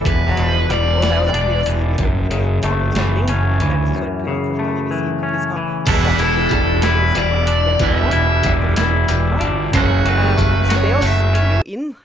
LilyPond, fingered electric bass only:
\new Staff \with { instrumentName = "Fingered electric bass" } { \clef bass \time 6/8 \key e \dorian \tempo 4. = 62 e,,8 e,,8 e,,4 e,,8 e,,8 | fis,,8 fis,,8 fis,,8 fis,,8 fis,,8 d,8 | r2. | e,,8 e,,8 e,,4 e,,4 |
e,,8 e,,8 e,,8 e,,8 e,,8 g,,8 | fis,,8 fis,,8 fis,,4 fis,,4 | }